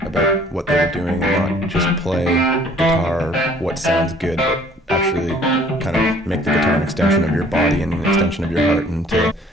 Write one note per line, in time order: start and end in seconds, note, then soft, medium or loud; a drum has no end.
0.02 muted overdriven electric guitar stroke medium
0.16 0.28 G2 medium
0.16 0.29 G3 loud
0.68 0.81 D3 medium
0.68 0.81 D4 loud
0.82 muted overdriven electric guitar stroke medium
0.96 muted overdriven electric guitar stroke medium
1.09 1.20 G2 medium
1.22 1.34 G2 medium
1.22 1.35 G3 loud
1.35 1.47 G2 medium
1.49 1.61 G2 medium
1.63 muted overdriven electric guitar stroke medium
1.75 1.87 F2 medium
1.75 1.87 F3 loud
1.88 muted overdriven electric guitar stroke medium
2.13 2.25 C3 medium
2.26 2.52 C3 medium
2.26 2.53 C4 medium
2.54 2.65 C3 medium
2.66 muted overdriven electric guitar stroke medium
2.79 2.91 E3 medium
2.79 2.92 E4 loud
2.92 muted overdriven electric guitar stroke medium
3.06 3.19 C3 medium
3.20 muted overdriven electric guitar stroke medium
3.33 3.45 C3 medium
3.33 3.46 C4 loud
3.46 3.67 C3 medium
3.71 muted overdriven electric guitar stroke medium
3.85 3.97 E3 medium
3.85 3.98 E4 medium
3.98 muted overdriven electric guitar stroke medium
4.24 muted overdriven electric guitar stroke medium
4.38 4.50 C3 medium
4.38 4.50 C4 loud
4.90 5.03 G3 medium
4.90 5.03 G4 loud
5.03 muted overdriven electric guitar stroke medium
5.17 muted overdriven electric guitar stroke medium
5.30 5.41 C3 medium
5.42 5.55 C3 medium
5.42 5.55 C4 loud
5.56 5.68 C3 medium
5.69 5.80 C3 medium
5.81 muted overdriven electric guitar stroke medium
5.94 6.06 A2 medium
5.94 6.08 A3 medium
6.07 muted overdriven electric guitar stroke medium
6.33 6.46 D2 medium
6.47 6.73 D2 medium
6.47 6.74 D3 loud
6.75 6.87 D2 medium
6.88 muted overdriven electric guitar stroke medium
7.01 7.14 G2 loud
7.01 7.14 G3 loud
7.15 muted overdriven electric guitar stroke medium
7.29 7.41 D2 medium
7.42 muted overdriven electric guitar stroke medium
7.54 7.66 D2 medium
7.54 7.67 D3 loud
7.68 7.89 D2 medium
7.93 muted overdriven electric guitar stroke medium
8.05 8.18 G2 medium
8.05 8.19 G3 medium
8.19 muted overdriven electric guitar stroke medium
8.45 muted overdriven electric guitar stroke medium
8.57 8.71 D2 medium
8.57 8.71 D3 medium
9.11 9.24 A2 medium
9.11 9.25 A3 loud
9.25 muted overdriven electric guitar stroke medium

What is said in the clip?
about what they were doing and not just play guitar what sounds good but actually kind of make the guitar an extension of your body and an extension of your heart and to